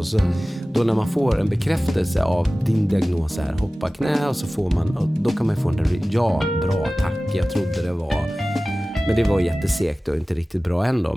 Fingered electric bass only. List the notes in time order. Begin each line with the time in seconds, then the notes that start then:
0.92 G3
1.05 F3
1.20 D3
1.32 D#3
1.48 A#2
1.60 G2
1.77 D#2
1.89 F2
2.33 G2
2.46 G#2
2.61 C3
2.73 D#3
2.89 G3
3.02 F3
4.72 G#2
4.88 C3
5.00 D#3
5.16 G3
5.29 G#3
5.45 D#3
5.57 C3
5.73 G#2
5.86 G2
6.98 G#2
7.26 G#2
7.54 G#2
8.12 G#2
8.40 G#2
8.68 G2
8.97 D#2
9.25 D2
9.53 D2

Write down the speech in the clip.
Och så, Då när man får en bekräftelse av din diagnos är hoppa knä och så får man... och Då kan man ju få en där, ja, bra, tack. Jag trodde det var... Men det var jättesegt och inte riktigt bra ändå.